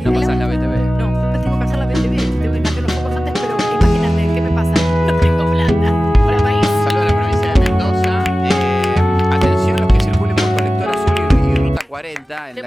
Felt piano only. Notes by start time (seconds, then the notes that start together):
0.05 B2 F#3 B3 D#4 F#4
1.94 F#3 B3 D#4 F#4
3.80 E3 G#3 B3 E4 G4
3.87 G#4
5.68 G#3 B3 E4 G#4
7.55 A3 C#4 F#4 C#5
9.42 F#3 C#4 F#4 C#5
11.30 C#3 B3 C#4 E4 G#4